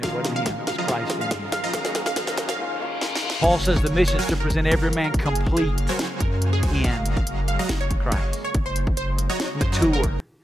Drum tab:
CC |------------------------------------------------|------------------------------------------------|x-----------------------------------------------|------------------------------------------------|
HH |x-----x-----x-----x-----x-----x-----x-----x-----|x-----x-----x-----x-----------------------------|x-----x-----x-----x-----x-----x-----x-----x-----|x-----x-----x-----x-----x-----x-----x-----x-----|
SD |o-----o-----o-----o-----o-----o-----o-----o-----|o--o--o--o--o--o--o--o--------------o---o---o---|------------------------o-----------------------|------------------------o-----------------------|
BD |o-----------o-----------o-----------o-----------|o-----------o-----------------------------------|o--------o--------------------o-----o-----------|o--------o--------------------o-----------o-----|

CC |------------------------------------------------|------------------------------------------------|
HH |x-----x-----x-----x-----x-----x-----x-----x-----|x-----x-----x-----x-----x-----x-----x-----x-----|
SD |------------------------o-----------------------|------------------------o-----------------------|
BD |o--------o--------------------o-----o-----------|o--------o--------------------o-----------o-----|